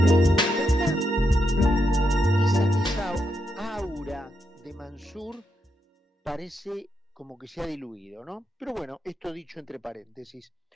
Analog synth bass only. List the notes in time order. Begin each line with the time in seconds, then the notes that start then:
Already playing: F2
1.17 F1
1.61 G1
2.23 G2
2.85 G1
3.78 G1
3.95 G1
4.71 D#2
6.43 C#2